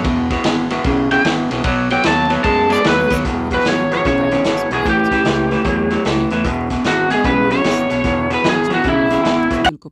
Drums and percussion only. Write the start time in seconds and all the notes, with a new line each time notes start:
0.04 kick, ride
0.30 kick, snare, ride
0.44 snare, ride
0.70 snare, ride
0.84 kick, snare, ride
1.11 snare, ride
1.25 snare, ride
1.51 snare, ride
1.64 kick, ride
1.90 snare, ride
2.04 snare, ride
2.30 snare, ride
2.44 kick, ride
2.70 snare, ride
2.84 snare, ride
3.10 kick, snare, ride
3.25 kick, snare, closed hi-hat
3.51 kick, snare, closed hi-hat
3.65 snare, closed hi-hat
3.91 snare, closed hi-hat
4.05 kick, snare, closed hi-hat
4.31 snare, closed hi-hat
4.44 snare, closed hi-hat
4.71 snare, closed hi-hat
4.85 kick, closed hi-hat
5.11 kick, snare, closed hi-hat
5.25 snare, closed hi-hat
5.51 snare, closed hi-hat
5.64 kick, closed hi-hat
5.90 snare, closed hi-hat
6.05 snare, closed hi-hat
6.30 snare, closed hi-hat
6.44 kick, closed hi-hat
6.70 kick, snare, closed hi-hat
6.84 snare, closed hi-hat
7.10 snare, closed hi-hat
7.24 kick, closed hi-hat
7.51 snare, closed hi-hat
7.64 snare, closed hi-hat
7.90 snare, closed hi-hat
8.04 kick, snare, closed hi-hat
8.30 snare, closed hi-hat
8.44 snare, closed hi-hat
8.70 snare, closed hi-hat
8.84 kick, closed hi-hat
9.10 snare, closed hi-hat
9.25 snare, closed hi-hat
9.50 kick, snare, closed hi-hat
9.64 kick, closed hi-hat